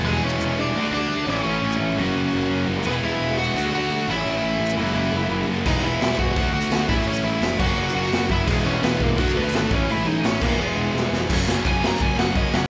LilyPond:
<<
  \new Staff \with { instrumentName = "Overdriven electric guitar" } { \time 4/4 \key e \lydian \tempo 4 = 171 <gis gis'>8 <cis' cis''>4 <d' d''>4 <d' d''>4 <cis' cis''>8~ | <cis' cis''>2.~ <cis' cis''>8 r8 | <b b'>8 <e' e''>4 <fis' fis''>4 <fis' fis''>4 <e' e''>8~ | <e' e''>2.~ <e' e''>8 r8 |
<dis' dis''>8 <e' e''>4 <fis' fis''>4 <fis' fis''>4 <e' e''>8 | <cis' cis''>8 <e' e''>4 <fis' fis''>4 <fis' fis''>4 <e' e''>8 | <gis gis'>8 <cis' cis''>8 <b b'>8 <ais ais'>8 <fis fis'>8 <b b'>8 <a a'>8 <cis' cis''>8 | <e' e''>8 <dis' dis''>8 <cis' cis''>8 <ais ais'>8 <gis gis'>4. r8 |
r4 gis''8 ais''8 gis''8 fis''8 dis''8 fis''8 | }
  \new Staff \with { instrumentName = "Distorted electric guitar" } { \time 4/4 \key e \lydian <e gis b e'>2 <d a d' fis'>4. <a, e a cis' e'>8~ | <a, e a cis' e'>4. <fis ais cis' fis'>2~ <fis ais cis' fis'>8 | <e gis b e'>2 <d a d' fis'>4. <a, e a cis' e'>8~ | <a, e a cis' e'>4. <fis ais cis' fis'>2~ <fis ais cis' fis'>8 |
<e gis b e'>2 <d a d' fis'>4. <a, e a cis' e'>8~ | <a, e a cis' e'>4. <fis ais cis' fis'>2~ <fis ais cis' fis'>8 | <e gis b e'>2 <d a d' fis'>4. <a, e a cis' e'>8~ | <a, e a cis' e'>4. <e gis b e'>2~ <e gis b e'>8 |
<fis, cis fis ais cis'>8 <fis, cis fis ais cis'>8 <fis, cis fis ais cis'>8 <fis, cis fis ais cis'>8 <fis, cis fis ais cis'>8 <fis, cis fis ais cis'>8 <fis, cis fis ais cis'>8 <fis, cis fis ais cis'>8 | }
  \new Staff \with { instrumentName = "Distorted electric guitar" } { \time 4/4 \key e \lydian <e gis b e'>2 <d a d' fis'>4. <a, e a cis' e'>8~ | <a, e a cis' e'>4. <fis ais cis' fis'>2~ <fis ais cis' fis'>8 | <e gis b e'>2 <d a d' fis'>4. <a, e a cis' e'>8~ | <a, e a cis' e'>4. <fis ais cis' fis'>2~ <fis ais cis' fis'>8 |
<e gis b e'>2 <d a d' fis'>4. <a, e a cis' e'>8~ | <a, e a cis' e'>4. <fis ais cis' fis'>2~ <fis ais cis' fis'>8 | <e gis b e'>2 <d a d' fis'>4. <a, e a cis' e'>8~ | <a, e a cis' e'>4. <e gis b e'>2~ <e gis b e'>8 |
<fis, cis fis ais cis'>8 <fis, cis fis ais cis'>8 <fis, cis fis ais cis'>8 <fis, cis fis ais cis'>8 <fis, cis fis ais cis'>8 <fis, cis fis ais cis'>8 <fis, cis fis ais cis'>8 <fis, cis fis ais cis'>8 | }
  \new Staff \with { instrumentName = "Picked electric bass" } { \clef bass \time 4/4 \key e \lydian e,,8 e,,8 e,,4 d,8 d,8 d,8 a,,8 | a,,8 a,,8 a,,8 fis,,8 fis,,8 fis,,8 fis,,8 fis,,8 | e,,8 e,,8 e,,4 d,8 d,8 d,8 a,,8 | a,,8 a,,8 a,,8 fis,,8 fis,,8 fis,,8 fis,,8 fis,,8 |
e,,8 e,,8 e,,4 d,8 d,8 d,8 a,,8 | a,,8 a,,8 eis,,8 fis,,8 fis,,8 fis,,8 fis,,8 fis,,8 | e,,8 e,,8 e,,4 d,8 d,8 gis,,8 a,,8 | a,,8 a,,8 a,,8 e,,8 e,,8 e,,8 e,,8 eis,,8 |
fis,,8 fis,,8 fis,,4 fis,,8 fis,,8 fis,,8 fis,,8 | }
  \new DrumStaff \with { instrumentName = "Drums" } \drummode { \time 4/4 r4 r4 r4 r4 | r4 r4 r4 r4 | r4 r4 r4 r4 | r4 r4 r4 r4 |
<cymc bd>4 <hho sn>8 bd8 <hho bd>4 <hho sn>8 bd8 | hho4 <hho sn>8 <cymc bd>8 r4 <hho sn>8 bd8 | <cymc bd>4 <hho sn>8 bd8 <hho bd>4 <hho sn>8 bd8 | hho4 <hho sn>8 <cymc bd>8 r4 sn8 sn8 |
<cymc bd>8 sn8 <cymc bd>8 sn8 <cymc bd>8 sn8 <cymc bd>8 sn8 | }
>>